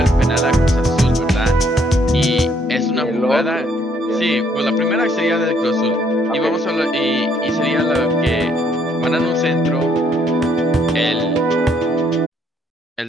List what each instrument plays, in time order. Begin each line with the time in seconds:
Already playing: analog synth pad E3 B3 E4
0.06 upright bass E1, handpan E4, kick, cabasa
0.22 handpan E4, low conga, cabasa
0.37 handpan B4, cabasa
0.53 upright bass E1, cajon slap, cabasa
0.68 handpan B3, kick, cabasa
0.84 cajon bass, cabasa
0.98 upright bass E1, cajon slap, low conga, cabasa
1.15 cabasa
1.29 handpan E4, kick, snare, cabasa
1.46 upright bass E1, handpan B4, cabasa
1.61 handpan B4, cabasa
1.77 cajon bass, cabasa
1.92 handpan B3, kick, cabasa
2.08 upright bass D2, cabasa
2.22 handpan B3, cajon slap, cabasa
2.38 cajon bass, cabasa
2.53 analog synth pad A3 E4 B4, synth texture D4 D5, cabasa
2.85 cabasa
3.01 cabasa
3.16 cabasa
3.32 cabasa
3.46 cabasa
3.63 cabasa
3.77 cabasa
3.94 cabasa
4.08 cabasa
4.25 cabasa
4.39 cabasa
4.55 cabasa
4.70 cabasa
4.86 cabasa
5.01 cabasa
5.32 cabasa
5.48 cabasa
5.63 cabasa
5.79 cabasa
5.94 cabasa
6.10 cabasa
6.25 cabasa
6.41 cabasa
6.56 cabasa
6.72 cabasa
6.86 cabasa
7.03 cabasa
7.18 cabasa
7.34 cabasa
7.48 analog synth pad E3 B3, handpan E4, cabasa
7.79 handpan B3, cabasa
7.95 handpan B4, cajon slap, cabasa
8.10 handpan E4, cabasa
8.26 handpan G#4, cajon bass, cabasa
8.40 handpan B3, cajon slap, cabasa
8.58 cabasa
8.73 cabasa
8.89 cabasa
9.03 handpan B4, cabasa
9.19 handpan B3, cabasa
9.34 cabasa
9.51 cabasa
9.65 handpan D4, cabasa
9.81 handpan G#4, cabasa
9.96 analog synth pad D4, handpan E4, cabasa
10.12 handpan E4, cabasa
10.27 handpan B4, cabasa
10.42 cajon slap, cabasa
10.58 handpan B3, cabasa
10.74 cajon bass, cabasa
10.88 cajon slap, cabasa
11.05 cabasa
11.20 handpan E4, cabasa
11.36 handpan B4, cabasa
11.50 handpan G#4, cabasa
11.67 cajon bass, cabasa
11.81 handpan E4, cabasa
11.98 cabasa
12.12 handpan E4, cabasa